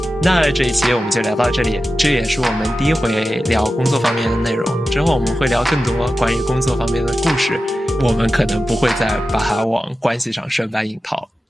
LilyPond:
<<
  \new Staff \with { instrumentName = "Tine electric piano" } { \time 4/4 \key g \minor \tempo 4 = 149 <g' d'''>4 g'8 g''8 g'8 bes''8 g'8 d'''8 | f''4 f''4 f''8 ees'''8 f''8 f'''8 | bes'4 bes'8 bes''8 bes'8 c'''8 bes'8 d'''8 | g'4 g'8 g''8 g'4 g'8 d'''8 |
g'4 g'8 g''8 g'8 bes''8 g'8 d'''8 | f''4 f''4 f''8 ees'''8 f''8 f'''8 | }
  \new Staff \with { instrumentName = "Harp" } { \time 4/4 \key g \minor <g g'>8 <f f'>8 <f f'>4 g8 <g g'>8 <a a'>8 <bes bes'>8 | <g g'>8 <f f'>8 <f f'>4 r8 <g g'>8 <a a'>4 | <g g'>8 <f f'>8 <f f'>4 <g g'>8 <g g'>8 <a a'>8 <bes bes'>8 | <g g'>8 <f f'>8 <f f'>4 r8 <g g'>8 <a a'>4 |
<g g'>8 <f f'>8 <f f'>4 <g g'>8 <g g'>8 <a a'>8 <bes bes'>8 | <g g'>8 <f f'>8 <f f'>4 r8 <g g'>8 <a a'>4 | }
  \new Staff \with { instrumentName = "808-style bass" } { \clef bass \time 4/4 \key g \minor f,,8 g,,4.~ g,,16 r4 r16 g,,8 | ees,,8 ees,,2 ees,,8 g,,8 r8 | r8 d,8 r8 bes,8 r8 bes,,8 r8 bes,8 | g,,8 g,,2 g,,8 g,,4 |
f,,8 g,,4.~ g,,16 r4 r16 g,,8 | ees,,8 ees,,2 ees,,8 g,,8 r8 | }
  \new DrumStaff \with { instrumentName = "Drums" } \drummode { \time 4/4 hh8 hh8 hh8 hh32 hh32 hh32 hh32 <hc hh>4 hh8 hh8 | hh8 hh8 hh8 hho8 <hc hh>8 hh8 hh16 hh16 hho8 | \tuplet 3/2 { hh16 r16 r16 hh16 hh16 hh16 } hh8 <hh hho>16 hh16 <hc hh>4 hh8 hh8 | hh8 hh8 hh8 hho8 <hc hh>8 hh8 hh16 hh16 hho8 |
hh8 hh8 hh8 hh32 hh32 hh32 hh32 hc4 hh8 hh8 | hh8 hh8 hh8 hho8 <hc hh>8 hh8 hh16 hh16 hho8 | }
>>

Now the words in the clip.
那这一期我们就聊到这里，这也是我们第一回聊工作方面的内容。之后我们会聊更多关于工作方面的故事，我们可能不会再把它往关系上生搬硬套。